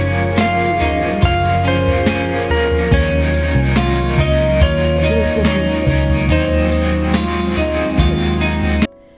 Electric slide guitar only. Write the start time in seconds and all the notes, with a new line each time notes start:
Already playing: C#5
0.41 F5
1.25 F5
1.68 C5
2.51 A#4
2.94 C#5
4.20 D#5
4.63 C#5
5.47 C#5
6.32 C5